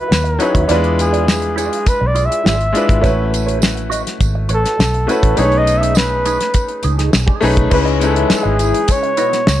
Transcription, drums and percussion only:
0.12 snare loud
0.12 tambourine medium
0.25 closed hi-hat soft
0.40 closed hi-hat medium
0.40 tambourine soft
0.55 kick medium
0.55 closed hi-hat medium
0.69 closed hi-hat medium
0.69 tambourine soft
0.84 closed hi-hat soft
0.99 closed hi-hat medium
0.99 tambourine soft
1.14 closed hi-hat medium
1.28 snare loud
1.28 tambourine medium
1.42 closed hi-hat soft
1.58 closed hi-hat medium
1.58 tambourine soft
1.73 closed hi-hat medium
1.86 kick medium
1.86 closed hi-hat medium
1.86 tambourine soft
2.16 closed hi-hat medium
2.16 tambourine soft
2.32 closed hi-hat medium
2.46 snare loud
2.46 tambourine medium
2.61 closed hi-hat soft
2.75 closed hi-hat medium
2.75 tambourine soft
2.89 kick medium
2.89 closed hi-hat medium
3.04 kick loud
3.04 closed hi-hat medium
3.04 tambourine soft
3.34 closed hi-hat medium
3.34 tambourine medium
3.48 closed hi-hat medium
3.62 snare loud
3.62 tambourine medium
3.77 closed hi-hat soft
3.92 closed hi-hat medium
3.92 tambourine medium
4.07 snare soft
4.07 closed hi-hat medium
4.21 kick medium
4.21 closed hi-hat medium
4.21 tambourine soft
4.49 closed hi-hat medium
4.65 snare soft
4.65 closed hi-hat medium
4.80 snare loud
4.80 tambourine medium
4.94 closed hi-hat soft
5.09 closed hi-hat medium
5.09 tambourine soft
5.23 kick medium
5.23 closed hi-hat medium
5.37 closed hi-hat medium
5.37 tambourine soft
5.52 closed hi-hat soft
5.67 closed hi-hat medium
5.67 tambourine medium
5.83 closed hi-hat medium
5.95 snare loud
5.95 tambourine medium
6.25 closed hi-hat medium
6.25 tambourine soft
6.41 snare soft
6.41 closed hi-hat medium
6.54 kick medium
6.54 closed hi-hat medium
6.54 tambourine soft
6.68 closed hi-hat soft
6.83 closed hi-hat medium
6.83 tambourine soft
6.99 snare soft
6.99 closed hi-hat medium
7.13 snare loud
7.13 tambourine medium
7.28 kick medium
7.42 open hi-hat medium
7.42 tambourine soft
7.57 kick medium
7.57 closed hi-hat medium
7.71 kick loud
7.71 crash loud
7.71 tambourine soft
7.87 closed hi-hat soft
8.01 closed hi-hat medium
8.01 tambourine soft
8.16 closed hi-hat medium
8.30 snare loud
8.30 tambourine medium
8.59 closed hi-hat medium
8.59 tambourine medium
8.74 closed hi-hat medium
8.88 kick medium
8.88 closed hi-hat loud
8.88 tambourine medium
9.03 closed hi-hat soft
9.17 closed hi-hat medium
9.17 tambourine soft
9.33 snare soft
9.33 closed hi-hat medium
9.47 snare loud
9.47 tambourine medium

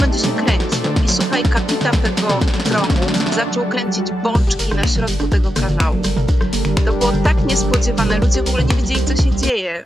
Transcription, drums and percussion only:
0.23 snare medium
0.23 mid tom medium
0.23 open hi-hat loud
0.23 ride medium
0.23 shekere medium
0.36 shekere soft
0.47 kick loud
0.47 snare medium
0.47 ride medium
0.47 shekere medium
0.60 snare soft
0.60 snare medium
0.60 shekere soft
0.72 snare medium
0.72 mid tom medium
0.72 open hi-hat loud
0.72 ride medium
0.72 shekere medium
0.84 snare medium
0.84 shekere soft
0.96 kick loud
0.96 snare loud
0.96 ride medium
0.96 shekere soft
1.08 snare medium
1.08 shekere soft
1.20 snare medium
1.20 open hi-hat loud
1.20 ride medium
1.20 shekere loud
1.32 snare soft
1.32 snare medium
1.32 shekere soft
1.44 kick loud
1.44 snare loud
1.44 ride medium
1.44 shekere medium
1.57 snare medium
1.69 snare loud
1.69 open hi-hat loud
1.69 ride medium
1.69 shekere medium
1.81 snare medium
1.81 snare soft
1.81 shekere soft
1.92 kick loud
1.92 snare loud
1.92 open hi-hat medium
1.92 shekere medium
2.05 snare medium
2.05 ride soft
2.17 snare loud
2.17 open hi-hat loud
2.17 ride medium
2.17 shekere medium
2.29 snare medium
2.29 snare soft
2.29 mid tom medium
2.29 shekere soft
2.41 kick loud
2.41 snare loud
2.41 ride medium
2.41 shekere medium
2.48 snare medium
2.54 snare loud
2.54 snare medium
2.54 ride medium
2.54 shekere soft
2.60 snare loud
2.65 snare loud
2.65 snare soft
2.65 mid tom medium
2.65 open hi-hat loud
2.65 shekere loud
2.72 snare medium
2.77 snare loud
2.77 ride medium
2.77 shekere soft
2.84 snare loud
2.90 kick loud
2.90 snare loud
2.90 ride medium
2.90 shekere soft
2.96 snare medium
3.02 snare medium
3.02 snare soft
3.02 shekere soft
3.08 snare medium
3.14 snare loud
3.14 open hi-hat loud
3.14 ride medium
3.14 shekere loud
3.20 snare medium
3.26 snare medium
3.26 shekere soft
3.32 snare loud
4.35 kick loud
4.35 cross-stick medium
4.35 mid tom loud
4.35 crash loud
4.35 ride medium
4.35 shekere soft
4.47 snare soft
4.47 shekere soft
4.59 open hi-hat loud
4.59 ride medium
4.59 shekere medium
4.71 cross-stick medium
4.71 snare medium
4.71 shekere soft
4.83 finger snap loud
4.83 kick loud
4.83 snare loud
4.83 ride medium
4.83 shekere medium
4.96 mid tom loud
4.96 shekere soft
5.07 open hi-hat loud
5.07 ride medium
5.07 shekere medium
5.19 cross-stick medium
5.19 snare soft
5.19 shekere soft
5.32 kick loud
5.32 ride medium
5.32 shekere medium
5.43 shekere soft
5.56 cross-stick medium
5.56 mid tom loud
5.56 open hi-hat loud
5.56 ride medium
5.56 shekere loud
5.68 snare soft
5.68 shekere soft
5.80 finger snap loud
5.80 kick loud
5.80 snare loud
5.80 open hi-hat medium
5.80 shekere medium
5.92 ride soft
6.04 cross-stick medium
6.04 open hi-hat loud
6.04 ride medium
6.04 shekere medium
6.16 snare medium
6.16 mid tom loud
6.16 shekere soft
6.28 kick loud
6.28 ride medium
6.28 shekere medium
6.41 cross-stick medium
6.41 shekere soft
6.53 open hi-hat loud
6.53 ride medium
6.53 shekere loud
6.65 finger snap soft
6.65 shekere soft
6.77 finger snap loud
6.77 kick loud
6.77 snare loud
6.77 mid tom medium
6.77 ride medium
6.77 shekere medium
6.89 cross-stick medium
6.89 snare soft
6.89 shekere soft
7.01 open hi-hat loud
7.01 ride medium
7.01 shekere loud
7.13 shekere soft
7.25 kick loud
7.25 cross-stick medium
7.25 ride medium
7.25 shekere medium
7.38 mid tom medium
7.38 shekere soft
7.49 snare soft
7.49 open hi-hat loud
7.49 ride medium
7.49 shekere loud
7.61 shekere soft
7.74 finger snap loud
7.74 kick loud
7.74 cross-stick medium
7.74 snare loud
7.74 ride medium
7.74 shekere medium
7.97 mid tom loud
7.97 open hi-hat loud
7.97 ride medium
7.97 shekere loud
8.09 cross-stick medium
8.09 shekere soft
8.22 kick loud
8.22 ride medium
8.22 shekere medium
8.34 snare soft
8.34 shekere soft
8.46 open hi-hat loud
8.46 ride medium
8.46 shekere loud
8.58 cross-stick medium
8.58 snare medium
8.58 mid tom medium
8.58 shekere soft
8.70 finger snap loud
8.70 kick loud
8.70 snare loud
8.70 ride medium
8.70 shekere medium
8.83 shekere soft
8.95 cross-stick medium
8.95 open hi-hat loud
8.95 ride medium
8.95 shekere loud
9.06 snare soft
9.06 shekere soft
9.19 kick loud
9.19 mid tom loud
9.19 ride medium
9.19 shekere medium
9.31 shekere soft
9.43 cross-stick medium
9.43 open hi-hat loud
9.43 ride medium
9.43 shekere loud

